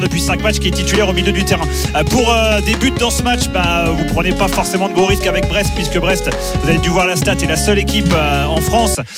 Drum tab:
HH |x-----------x-----------x-----------x--x--x--x--x-----------x-----------x-----------x-----------|x-----------o-----------x---x---x---x--xx-x-xx--------------x---x---x---x---x---x---x-----------|x-----------x-----------x-----------x--x--x--x--x-----------x-----------x-----------x-----------|x-----------o-----------x-----------x-----x-----x-----------x--x--x--x--x-----------x-----------|
CP |------------------------------------------------x-----------------------------------------------|------------------------------------------------x-----------------------------------------------|------------------------------------------------x-----------------------------------------------|------------------------------------------------x-----------------------------------------------|
SD |------------------------------------------------------------------------------------------------|------------------------------------------------------------r-----------------------------------|------------------------------------------------------------------------------------------------|------------------------------------------------------------------------------------------------|
BD |o-----------o-----------------------------------------------------------------o-----------------|o-----------o-----------------------------------------------o-----------o-----------o-----------|o-----------o-----------------------------------------------------------------o-----------------|o-----------o-----------------------------------------------o-----------o-----------------------|

HH |x-----------x-----------x-----------x--x--x--x--x-----------x-----------x-----------x-----------|
CP |------------------------------------------------x-----------------------------------------------|
SD |------------------------------------------------------------------------------------------------|
BD |o-----------o-----------------------------------------------------------------o-----------------|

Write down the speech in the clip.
depuis 5 matchs, qui est titulaire au milieu du terrain. Pour des buts dans ce match, bah, vous prenez pas forcément de gros risques avec Brest, puisque Brest, vous avez dû voir la stat, est la seule équipe en France